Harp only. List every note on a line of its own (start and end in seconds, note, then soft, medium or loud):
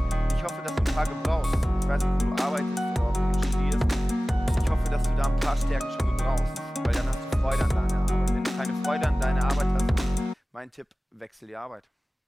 0.00 0.10 D#3 medium
0.00 1.24 A#3 medium
0.00 0.68 C#4 medium
0.00 1.24 D#5 loud
0.00 1.18 C#6 medium
0.11 0.48 D#3 loud
0.49 0.86 D#3 medium
0.68 1.05 C#4 medium
0.87 1.68 D#3 medium
1.06 3.96 C#4 medium
1.25 3.03 D#5 medium
1.44 2.70 C#6 loud
1.63 2.00 F#3 medium
2.01 2.37 F#3 medium
2.20 2.57 A#3 medium
2.39 3.13 F#3 medium
2.58 3.72 A#3 medium
2.77 4.29 F#5 loud
2.96 4.36 A#5 medium
3.15 3.52 F#3 loud
3.53 3.90 F#3 medium
3.72 4.10 A#3 medium
3.91 4.72 F#3 medium
4.10 7.32 A#3 medium
4.29 5.90 F#5 medium
4.48 5.88 A#5 loud
4.67 5.04 D#3 loud
5.05 5.42 D#3 medium
5.24 5.61 C#4 medium
5.62 6.75 C#4 medium
5.80 7.32 D#5 loud
5.99 7.25 C#6 medium
6.19 6.55 D#3 loud
6.57 6.93 D#3 medium
6.76 7.13 C#4 medium
6.95 7.75 D#3 medium
7.13 10.03 C#4 medium
7.32 9.11 D#5 medium
7.51 8.77 C#6 loud
7.70 8.07 F#3 medium
8.09 8.45 F#3 medium
8.27 8.65 A#3 medium
8.46 9.21 F#3 medium
8.65 9.79 A#3 medium
8.84 10.34 F#5 loud
9.03 10.34 A#5 medium
9.22 9.59 F#3 loud
9.60 9.97 F#3 medium
9.79 10.17 A#3 medium
9.98 10.34 F#3 medium
10.18 10.34 A#3 medium